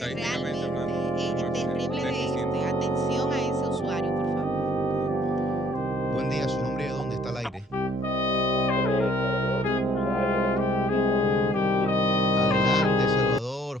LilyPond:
<<
  \new Staff \with { instrumentName = "Trumpet" } { \time 3/4 \key c \minor \tempo 4 = 95 d''2. | dis''2. | d''4 ees''4 d''4 | c''2~ c''8 r8 |
g'8 ees''4 c''16 aes'16 bes'4 | aes'8 f'4 g'8 aes'4 | g'8 ees''4 c''8 aes'4 | }
  \new Staff \with { instrumentName = "Flugelhorn" } { \time 3/4 \key c \minor f'2. | a'2. | g'2.~ | g'2~ g'8 r8 |
c'2. | c'2 c'4 | c'2. | }
  \new Staff \with { instrumentName = "French horn" } { \time 3/4 \key c \minor c'2.~ | c'2. | b4 c'4 b4 | c'2~ c'8 r8 |
g2. | aes2 aes4 | g2. | }
  \new Staff \with { instrumentName = "Trombone" } { \clef bass \time 3/4 \key c \minor aes2. | fis2. | f4 ees4 f4 | ees2~ ees8 r8 |
c2. | c2 c8 d8 | ees2. | }
  \new Staff \with { instrumentName = "Tuba" } { \clef bass \time 3/4 \key c \minor f,,2. | fis,,2. | g,,2. | c,2~ c,8 r8 |
c,2.~ | c,2. | c,2. | }
>>